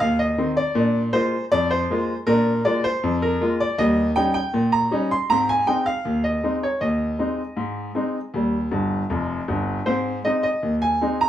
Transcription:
grand piano
0.00 D#2 F5
0.19 D#5
0.38 D#3 C4
0.57 D5
0.75 A#2 D4
1.13 G#3 A#3 F4 C5
1.52 F2 D5
1.71 C5
1.90 G#3 A#3 F4
2.27 A#2 D4 A#4
2.65 G#3 A#3 F4 D5
2.84 C5
3.03 F2
3.22 A#4
3.41 G#3 A#3 F4
3.60 D5
3.78 D#2 G3 D#5
4.16 G3 C#4 D#4 G5
4.34 G5
4.54 A#2
4.72 A#5
4.91 G3 C#4 D#4
5.11 C6
5.30 G#2 C4 A#5
5.49 G#5
5.67 G#3 C4 D#4 G5
5.86 F5
6.05 D#2
6.24 D#5
6.43 G#3 C4 D#4
6.63 C#5
6.81 D#2 D#5
7.19 G#3 C4 D#4
7.57 G#2
7.95 G#3 C4 D#4
8.34 D#2 G3
8.71 G1 G2
9.10 F1 F2
9.48 G1 G2
9.86 G#2 C4 C5
10.25 G#3 C4 D#4 D#5
10.43 D#5
10.63 D#2
10.82 G#5
11.01 G#3 C4 D#4
11.21 A#5

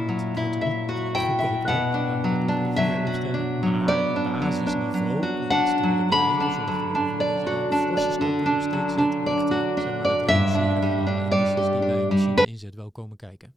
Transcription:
nylon-string guitar
Already playing: A#2 E4 F#4 E5 F#5
0.09 F#3
0.37 E4
0.61 E5
0.89 F#4
1.15 E4 G5
1.39 E5
1.68 B2 F#5
1.94 D4
2.24 F#3
2.48 D4
2.76 F#3 E5
3.07 F#4
3.34 D4
3.63 F#3
3.88 B3 D5
4.16 D4
4.42 F#3
4.67 D4
4.94 F#3
5.23 F#4
5.50 D4 F#5
5.83 F#3
6.12 D3 B5
6.40 D4
6.67 F#3
6.95 D4
7.20 D5
7.47 F#4
7.72 D4
7.97 D5
8.21 D3
8.46 D4
8.73 F#3
8.98 D4
9.26 D5
9.51 F#4
9.77 D4
10.05 D5
10.28 G2 E5
10.54 D4
10.82 G3
11.07 D4
11.32 G3 D5
11.57 G4
11.82 D4
12.11 G3
12.38 D3 B4

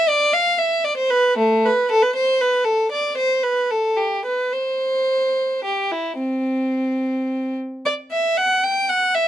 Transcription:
violin
0.08 D5
0.33 F5
0.58 E5
0.84 D5
0.97 C5
1.10 B4
1.38 A3
1.65 B4
1.91 A4
2.02 B4
2.16 C5
2.41 B4
2.64 A4
2.92 D5
3.17 C5
3.43 B4
3.70 A4
3.97 G4
4.25 B4
4.53 C5
5.64 G4
5.91 E4
6.19 C4
7.85 D5
8.12 E5
8.37 F#5
8.64 G5
8.89 F#5
9.15 E5

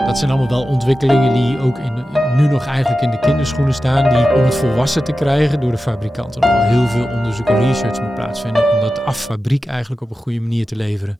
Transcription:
grand piano
0.00 C2 G5
1.09 G3 D#4 G4 F5
2.15 D#5
2.86 F5
3.23 D#2 D#5
3.97 F5
4.05 D#5
4.15 D5
4.24 D#5
4.30 G3 C4 G4 C5
6.43 C2 F5
7.47 G3 C4 G4 D#5
8.55 D5

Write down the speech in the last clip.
Dat zijn allemaal wel ontwikkelingen die ook in de- nu nog eigenlijk in de kinderschoenen staan. Die om het volwassen te krijgen door de fabrikanten nog wel heel veel onderzoek en research moet plaatsvinden. Om dat af fabriek eigenlijk op een goede manier te leveren.